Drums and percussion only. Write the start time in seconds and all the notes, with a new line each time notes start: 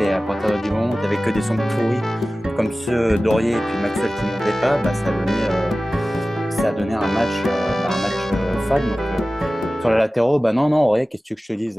0.05 high bongo
0.26 high bongo, high conga
0.48 high bongo, high conga, claves
0.70 high conga
0.91 high bongo, high conga
1.13 high bongo, high conga, claves
1.35 high bongo, low bongo, high conga
1.56 high bongo, high conga
1.79 high bongo, high conga, claves
2.01 high bongo, high conga
2.22 high bongo, high conga
2.44 high conga, low conga, claves
2.66 high bongo, high conga
2.87 high bongo, high conga
3.10 high conga, claves
3.17 low bongo
3.31 low bongo, high conga
3.52 high bongo, high conga
3.75 high bongo, high conga
3.96 high bongo, high conga, claves
4.19 high conga
4.39 high bongo, high conga
4.62 high bongo, high conga, claves
4.84 high bongo, low bongo, high conga
5.05 high bongo, high conga
5.28 high bongo, high conga, claves
5.49 high bongo, high conga
5.71 high bongo, high conga
5.93 high conga, low conga, claves
6.15 high bongo, high conga, low conga
6.36 high bongo, high conga
6.58 high bongo, low bongo, high conga, claves
6.80 high bongo, high conga
7.01 high bongo, high conga
7.23 high bongo, high conga
7.44 high bongo, high conga, claves
7.67 high conga
7.89 high bongo, high conga
8.10 high bongo, high conga, claves
8.32 high bongo, low bongo, high conga
8.53 high bongo, high conga
8.75 high bongo, high conga, claves
8.97 high bongo, high conga
9.18 high bongo, high conga
9.41 high conga, low conga, claves
9.62 high bongo, high conga, low conga
9.85 high conga